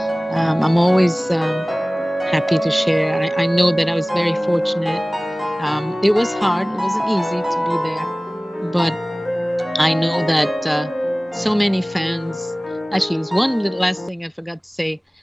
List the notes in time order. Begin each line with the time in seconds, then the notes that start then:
Already playing: A1 A2 E3 F#3 C#5 E5 F#5 G#5 A5 B5
0.09 B3 C#5 F#5
0.35 C#4 E5 G#5
0.61 A4 F#5 A5
0.87 C#4 B4 C#5 F#5
1.17 B3
1.41 F#3 B4 D#5
1.68 F#1 F#2 C#5 E5
1.97 C#3
2.20 F#3 D#5 F#5
2.48 A3 C#5 E5
2.77 B3
3.03 G#4
3.30 B3
3.56 A3
3.84 F#3
4.09 G#1 G#2 C5 G#5 C6
4.37 D#3
4.63 F#3
4.86 A#3 A#4 D#5 G#5
5.13 D#4 F#5 A#5
5.39 A#4 G#5 C6
5.66 B1 F#4 F#5 A5
5.93 F#3
6.16 D#4 B4 C#5 F5
6.41 D2 A5 C6
6.68 A2
6.78 G#5 B5
6.94 F#3
6.98 E5 G#5
7.17 D4 F#5 A5
7.21 B4
7.44 E4 G#5 B5
7.70 A4 A5 C6
7.97 F2 A4 A5 C6
8.27 G3
8.53 D#4 A4
8.78 A#1 F5 A#5
8.82 A#4
9.09 F2
9.25 C5
9.36 F3
9.59 C4 C#5 F#5
9.65 D#5
9.87 C#4 F5 G#5
10.13 G#4 F#5 A#5
10.40 C#4 C5 D#5
10.46 C#5
10.72 C4
10.90 C5
11.03 F3
11.32 A#1 A#4 F5
11.65 F2
11.97 F3
12.29 A#3
12.64 D#4
12.99 G#4
13.31 D#4 A#5
13.66 A#3
13.97 F3